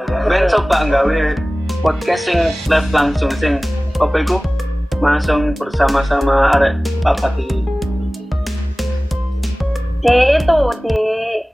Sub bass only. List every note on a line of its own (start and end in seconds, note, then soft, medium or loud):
0.08 0.49 G#1 loud
0.57 0.97 G#1 medium
1.05 1.32 G#1 medium
1.37 1.91 D#2 loud
2.34 2.48 D#2 medium
2.66 2.93 C2 loud
3.16 3.55 C#2 medium
3.63 3.90 C#2 loud
3.95 4.36 C2 loud
4.44 4.84 A#1 medium
4.92 5.26 C2 loud
5.24 5.51 G#1 loud
5.74 6.13 G1 medium
6.21 6.48 G#1 loud
6.53 7.04 D#2 loud
7.02 7.42 C2 medium
7.50 7.77 A#1 loud
7.82 8.09 C2 loud
8.32 8.71 C#2 medium
8.79 9.06 C#2 loud
9.11 9.52 C2 loud
9.60 10.00 A#1 medium
10.08 10.42 C2 loud
10.40 10.67 G#1 loud
10.90 10.96 G1 medium